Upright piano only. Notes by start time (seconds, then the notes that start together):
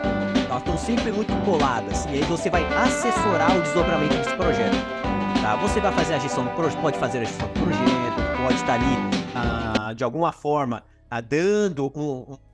0.04 B4 D5 G5
0.20 B4 D5
0.35 B4 D5 G5
0.51 B4 D5 G5
0.66 B4 D5 G5
0.83 B4 D5 G5
0.98 B4 D5 G5
1.14 B4 D5 G5
1.30 B4 D5 G5
1.46 B4 D5 G5
1.61 B4 D5 G5
1.76 B4 D5 G5
1.92 B4 D5 G5
2.07 B4 D5 G5
2.21 B4 D5 A5
2.38 B4 D5 E5
2.52 A4 D5 F#5
2.68 A4 D5 F#5
2.84 A4 F#5
3.00 A4 D5 E5
3.15 A4 D5 F#5
3.31 A4 D5 F#5
3.47 A4 F#5
3.63 A4 D5 A5
3.77 C5 E5 G5
3.94 C5 E5 G5
4.09 C5 E5 G5
4.26 C5 E5 G5
4.40 C5 E5 G5
4.56 C5 E5 A5
4.72 C5 G5
4.88 C5 E5 G5
5.03 B4 D5 G5
5.20 D5 G5
5.36 B4 G5
5.51 B4 D5 A5
5.67 B4 D5 G5
5.83 D5 G5
5.97 B4 D5 G5
6.14 B4 D5 G5
6.29 B4 D5 G5
6.45 B4 D5 G5
6.60 B4 D5 F5
6.76 B4 D5 G5
6.91 B4 D5 F5
7.07 B4 D5 G5
7.24 B4 D5 G5
7.40 B4 D5 G5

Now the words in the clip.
Elas estão sempre muito coladas. E aí você vai assessorar o desdobramento desse projeto. Tá? Você vai fazer a gestão do projeto, pode fazer a gestão do projeto, pode estar tá ali, ah, de alguma forma, ah, dando um,